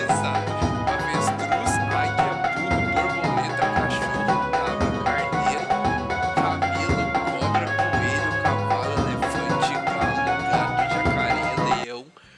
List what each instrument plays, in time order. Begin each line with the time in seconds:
0.08 upright bass G#1, nylon-string guitar G#3 D#4 F#4 B4, cavaquinho D#4 G#4 B4 F#5, accordion B4, pandeiro, tamborim, shaker, surdo
0.23 cavaquinho G#4 B4 F#5, pandeiro, shaker, surdo
0.34 muted cavaquinho stroke, pandeiro, tamborim
0.46 nylon-string guitar D#4 F#4 B4, cavaquinho G#4 B4 F#5, accordion D#5, pandeiro, shaker, surdo
0.61 upright bass G#1, nylon-string guitar D#3, pandeiro, shaker, surdo
0.75 cavaquinho G#4 B4 F#5, pandeiro, shaker
0.86 cavaquinho D#4 G#4 B4 F#5, nylon-string guitar D#4 F#4 B4, accordion C#5, pandeiro, tamborim, shaker, surdo
0.98 cavaquinho G#4 B4 F#5, pandeiro, shaker, surdo
1.13 upright bass G#1, nylon-string guitar G#3 C#4 F4 B4, cavaquinho F4 B4 C#5 F5, accordion B4, pandeiro, shaker, surdo
1.27 cavaquinho B4, pandeiro, tamborim, shaker
1.38 accordion F5, muted cavaquinho stroke, pandeiro
1.51 nylon-string guitar C#4 F4 B4, cavaquinho B4 C#5 F5, pandeiro, tamborim, shaker
1.66 upright bass G#1, nylon-string guitar G#3, accordion G#5, pandeiro, tamborim, shaker, surdo
1.79 nylon-string guitar C#4 F4 B4, cavaquinho B4 C#5 F5, pandeiro, shaker
1.91 cavaquinho F4 B4 C#5 F5, accordion F#5, pandeiro, shaker
2.04 cavaquinho B4 C#5 F5, pandeiro, shaker, surdo
2.18 upright bass A#1, nylon-string guitar A#2 F#3 C#4 F4, cavaquinho F#4 A#4 C#5 F5, pandeiro, tamborim, shaker, surdo
2.32 cavaquinho A#4 C#5 F5, pandeiro, shaker, surdo
2.44 accordion F5, muted cavaquinho stroke, pandeiro, tamborim
2.56 nylon-string guitar F#3 C#4 F4, cavaquinho A#4 C#5 F5, pandeiro, shaker, surdo
2.71 upright bass F#2, nylon-string guitar A#2, pandeiro, shaker, surdo
2.84 nylon-string guitar F#3 C#4 F4, cavaquinho A#4 C#5 F5, pandeiro, shaker
2.96 cavaquinho F#4 A#4 C#5 F5, pandeiro, tamborim, shaker, surdo
3.08 cavaquinho A#4 C#5 F5, pandeiro, shaker, surdo
3.23 upright bass B1, nylon-string guitar B2 G#3 D#4 F#4, cavaquinho D#4 G#4 B4 D#5, accordion D#5, pandeiro, shaker, surdo
3.37 cavaquinho G#4 B4 D#5, pandeiro, tamborim, shaker
3.48 accordion C#5, muted cavaquinho stroke, pandeiro
3.61 nylon-string guitar G#3 D#4 F#4, cavaquinho G#4 B4 D#5, pandeiro, tamborim, shaker
3.75 upright bass B1, nylon-string guitar F#3, pandeiro, tamborim, shaker, surdo
3.89 nylon-string guitar G#3 D#4 F#4, cavaquinho G#4 B4 D#5, pandeiro, shaker
4.00 cavaquinho D#4 G#4 B4 D#5, pandeiro
4.13 nylon-string guitar G#3 B3 F#4, cavaquinho G#4 B4 D#5, pandeiro, shaker, surdo
4.27 upright bass C#2, nylon-string guitar C#3, cavaquinho F#4 B4 C#5 F#5, accordion B4, pandeiro, tamborim, shaker, surdo
4.40 cavaquinho B4 C#5 F#5, pandeiro, shaker, surdo
4.52 muted cavaquinho stroke, pandeiro, tamborim, shaker
4.64 nylon-string guitar G#3 B3 F#4, cavaquinho B4 C#5 F#5, accordion D#5, pandeiro, shaker, surdo
4.80 upright bass C#2, nylon-string guitar G#2, pandeiro, shaker, surdo
4.93 cavaquinho B4 C#5 F#5, pandeiro, shaker
5.05 nylon-string guitar G#3 B3 F#4, cavaquinho F#4 B4 C#5 F#5, accordion F5, pandeiro, tamborim
5.18 cavaquinho B4 C#5 F#5, pandeiro, shaker, surdo
5.32 upright bass C#2, nylon-string guitar C#3 G#3 B3 F#4, cavaquinho F#4 B4 C#5 F#5, accordion F#5, pandeiro, shaker, surdo
5.46 cavaquinho B4 C#5, pandeiro, tamborim, shaker
5.58 upright bass C#2, accordion F#5, muted cavaquinho stroke, pandeiro
5.70 nylon-string guitar G#3 B3 F#4, cavaquinho B4 C#5 F#5, pandeiro, tamborim, shaker
5.84 upright bass D#2, nylon-string guitar G#2, accordion G#5, pandeiro, tamborim, shaker, surdo
5.98 nylon-string guitar G#3 B3 F#4, cavaquinho B4 C#5 F#5, pandeiro, shaker
6.09 upright bass F2, cavaquinho F#4 B4 C#5 F#5, accordion F#5, pandeiro
6.21 cavaquinho B4 C#5 F#5, pandeiro, shaker, surdo
6.36 upright bass F#2, nylon-string guitar F#3 C#4 F4 A#4, cavaquinho F4 A#4 C#5 F#5, pandeiro, tamborim, shaker, surdo
6.50 cavaquinho A#4 C#5 F#5, pandeiro, shaker, surdo
6.62 accordion F5, muted cavaquinho stroke, pandeiro, tamborim
6.74 nylon-string guitar C#4 F4 A#4, cavaquinho A#4 C#5 F#5, pandeiro, shaker, surdo
6.89 upright bass D#2, nylon-string guitar C#3, pandeiro, shaker, surdo
7.02 cavaquinho A#4 C#5 F#5, pandeiro, shaker
7.14 nylon-string guitar C#4 F4 A#4, cavaquinho F4 A#4 C#5 F#5, pandeiro, tamborim
7.26 cavaquinho A#4 C#5 F#5, pandeiro, shaker, surdo
7.40 upright bass G#2, nylon-string guitar G#3 D#4 F#4 C5, cavaquinho D#4 G#4 C5 F#5, accordion D#5, pandeiro, shaker, surdo
7.55 cavaquinho G#4 C5 F#5, pandeiro, tamborim, shaker
7.66 accordion C#5, muted cavaquinho stroke, pandeiro
7.78 nylon-string guitar D#4 F#4 C5, cavaquinho G#4 C5 F#5, pandeiro, tamborim, shaker
7.93 upright bass G#2, nylon-string guitar D#3, pandeiro, tamborim, shaker, surdo
8.06 nylon-string guitar D#4 F#4, cavaquinho G#4 C5 F#5, pandeiro, shaker
8.18 cavaquinho D#4 G#4 C5 F#5, pandeiro
8.31 cavaquinho G#4 C5 F#5, pandeiro, shaker, surdo
8.45 upright bass G#2, nylon-string guitar G#3 C#4 F4 B4, cavaquinho F4 B4 C#5 F5, accordion B4, pandeiro, tamborim, shaker, surdo
8.58 cavaquinho B4 C#5 F5, pandeiro, shaker, surdo
8.70 muted cavaquinho stroke, pandeiro, tamborim
8.83 nylon-string guitar C#4 F4 B4, cavaquinho B4 C#5 F5, accordion D#5, pandeiro, shaker, surdo
8.97 upright bass B1, nylon-string guitar G#3, pandeiro, shaker, surdo
9.10 nylon-string guitar C#4 F4 B4, cavaquinho B4 C#5 F5, pandeiro, shaker
9.22 cavaquinho F4 B4 C#5 F5, accordion C#5, pandeiro, tamborim, shaker
9.35 nylon-string guitar F#3 C#4 F4, cavaquinho B4 C#5 F5, pandeiro, shaker, surdo
9.49 upright bass A#1, nylon-string guitar A#2, cavaquinho F#4 A#4 C#5 F5, accordion B4, pandeiro, shaker, surdo
9.62 cavaquinho A#4 C#5 F5, pandeiro, tamborim, shaker
9.75 accordion F5, muted cavaquinho stroke, pandeiro, shaker
9.87 nylon-string guitar F#3 C#4 F4, cavaquinho A#4 C#5 F5, pandeiro, tamborim, shaker
10.01 upright bass A#1, nylon-string guitar A#2, accordion G#5, pandeiro, tamborim, shaker, surdo
10.15 nylon-string guitar F#3 C#4 F4, cavaquinho A#4 C#5 F5, pandeiro, shaker
10.27 cavaquinho F#4 A#4 C#5 F5, accordion F#5, pandeiro
10.39 cavaquinho A#4 C#5 F5, pandeiro, shaker, surdo
10.53 upright bass B1, nylon-string guitar B2 F#3 A#3 D#4, cavaquinho D#4 A#4 B4 D#5, pandeiro, tamborim, shaker, surdo
10.67 cavaquinho A#4 B4 D#5, pandeiro, shaker, surdo
10.79 accordion F5, muted cavaquinho stroke, pandeiro, tamborim, shaker
10.91 nylon-string guitar F#3 A#3 D#4, cavaquinho A#4 B4 D#5, pandeiro, shaker, surdo
11.05 upright bass C2, nylon-string guitar F#2, pandeiro, shaker, surdo
11.19 cavaquinho A#4 B4 D#5, pandeiro, shaker
11.30 nylon-string guitar F#3 A#3 D#4, cavaquinho D#4 A#4 B4 D#5, pandeiro, tamborim, shaker
11.43 cavaquinho A#4 B4 D#5, pandeiro, shaker, surdo
11.57 upright bass C#2, nylon-string guitar C#3 G#3 B3 F4, cavaquinho F4 B4 C#5, accordion D#5, pandeiro, shaker, surdo
11.61 cavaquinho F5
11.71 cavaquinho B4 C#5 F5, pandeiro, tamborim, shaker